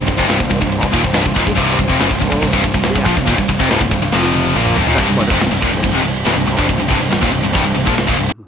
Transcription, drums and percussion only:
0.08 kick medium
0.08 ride medium
0.19 kick medium
0.30 snare loud
0.30 ride loud
0.40 kick loud
0.50 kick loud
0.50 ride medium
0.62 kick medium
0.72 ride loud
0.83 kick medium
0.93 kick medium
0.93 ride medium
1.04 kick medium
1.14 snare loud
1.14 ride loud
1.26 kick medium
1.36 kick medium
1.36 ride medium
1.47 kick medium
1.57 kick loud
1.57 ride loud
1.79 kick loud
1.79 ride medium
1.90 kick medium
2.00 snare loud
2.00 ride loud
2.11 kick loud
2.21 kick medium
2.21 ride medium
2.32 kick medium
2.42 kick medium
2.42 ride loud
2.53 kick medium
2.64 kick medium
2.64 ride medium
2.74 kick medium
2.83 snare loud
2.83 ride loud
2.96 kick medium
3.05 kick medium
3.05 ride medium
3.17 kick medium
3.27 kick loud
3.27 ride loud
3.38 kick medium
3.48 kick medium
3.48 ride medium
3.60 kick medium
3.71 snare loud
3.71 ride loud
3.81 kick loud
3.91 kick loud
3.91 ride medium
4.13 snare medium
4.23 snare medium
4.33 high tom medium
4.45 high tom medium
4.56 mid tom medium
4.66 mid tom medium
4.76 floor tom loud
4.87 floor tom loud
4.98 kick loud
4.98 crash loud
5.20 crash medium
5.30 kick loud
5.41 snare loud
5.41 crash loud
5.62 kick loud
5.62 crash medium
5.84 kick medium
5.84 crash medium
6.05 crash medium
6.26 snare loud
6.26 crash medium
6.48 crash medium
6.59 kick loud
6.69 kick loud
6.69 crash medium
6.91 kick loud
6.91 crash medium
7.12 snare loud
7.12 crash medium
7.23 kick loud
7.34 crash medium
7.55 kick loud
7.55 crash medium
7.78 crash medium
7.87 kick loud
7.98 snare loud
7.98 crash medium
8.08 kick loud
8.20 crash medium

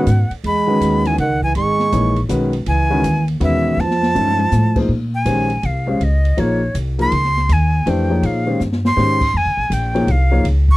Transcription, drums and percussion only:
0.07 hi-hat pedal medium
0.07 ride medium
0.31 ride soft
0.44 ride medium
0.81 hi-hat pedal soft
0.81 ride medium
1.05 snare soft
1.05 ride soft
1.18 ride medium
1.42 kick soft
1.55 ride medium
1.79 snare soft
1.92 hi-hat pedal medium
1.92 ride medium
2.16 ride soft
2.29 hi-hat pedal medium
2.29 ride medium
2.53 ride soft
2.66 ride medium
3.04 hi-hat pedal medium
3.04 ride medium
3.28 ride soft
3.41 ride medium
3.78 snare soft
3.90 snare soft
4.03 snare medium
4.15 hi-hat pedal medium
4.15 high tom medium
4.27 high tom medium
4.39 high tom medium
4.52 snare medium
4.52 hi-hat pedal medium
4.76 kick medium
4.76 crash medium
5.26 hi-hat pedal medium
5.26 ride medium
5.50 ride soft
5.63 ride medium
6.01 ride medium
6.25 ride soft
6.38 ride medium
6.75 hi-hat pedal medium
6.75 ride medium
6.99 ride soft
7.12 ride medium
7.24 snare soft
7.37 snare soft
7.49 hi-hat pedal medium
7.49 ride medium
7.87 ride medium
8.23 ride medium
8.61 snare soft
8.61 hi-hat pedal medium
8.72 snare medium
8.85 snare medium
8.97 snare medium
9.21 kick medium
9.21 crash medium
9.72 hi-hat pedal soft
9.72 ride medium
9.95 ride soft
10.08 ride medium
10.45 ride medium
10.68 kick medium

